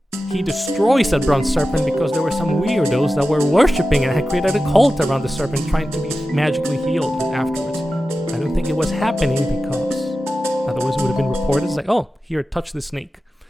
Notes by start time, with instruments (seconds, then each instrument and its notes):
0.13 kalimba G3, maracas
0.31 marimba G3 G4
0.49 kalimba E5, maracas
0.67 kalimba D4, marimba B4, maracas
0.86 marimba G3
1.04 kalimba A4, maracas
1.22 kalimba C4, marimba G4, maracas
1.40 marimba C4
1.58 kalimba F#5, marimba G5, maracas
1.76 kalimba C5, maracas
1.94 marimba G4
2.12 marimba A5, kalimba A5, maracas
2.31 kalimba G3, maracas
2.49 marimba G3 G4
2.67 kalimba E5, maracas
2.85 kalimba D4, marimba B4, maracas
3.03 marimba G3
3.21 kalimba A4, maracas
3.40 kalimba B3, marimba G4, maracas
3.58 marimba B3
3.76 kalimba E5, marimba F#5, maracas
3.94 kalimba B4, maracas
4.12 marimba F#4
4.30 kalimba G5, maracas
4.48 kalimba D3, maracas
4.66 marimba D3 D4
4.84 maracas
5.02 kalimba A3, marimba F#4, maracas
5.20 marimba D3
5.38 kalimba E4, maracas
5.56 kalimba E3, marimba D4, maracas
5.75 marimba E3
5.92 kalimba A4, marimba B4, maracas
6.11 kalimba E4, maracas
6.29 marimba B3
6.48 marimba C5, kalimba C5
6.65 kalimba C4, maracas
6.84 marimba C4 C5
7.02 kalimba A5, maracas
7.19 kalimba G4, marimba E5, maracas
7.38 marimba C4
7.56 kalimba D5, maracas
7.74 kalimba E3, maracas
7.92 marimba E3
8.09 kalimba A4, marimba B4, maracas
8.28 kalimba E4, maracas
8.46 marimba B3
8.64 marimba C5, kalimba C5, maracas
8.82 kalimba G3, maracas
9.01 kalimba E5
9.18 kalimba B4, maracas
9.36 kalimba D4, maracas
9.72 kalimba C5, maracas
9.91 kalimba C4, maracas
10.27 kalimba A5, maracas
10.45 kalimba C5, maracas
10.80 kalimba A5, maracas
10.98 kalimba G3, maracas
11.16 kalimba E5
11.34 kalimba B4, maracas
11.52 kalimba D4, maracas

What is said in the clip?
He destroys that bronze serpent because there were some weirdos that were worshiping and had created a cult around the serpent trying to be magically healed afterwards. I don't think it was happening because otherwise it would have been reported as like, oh, here, touch the snake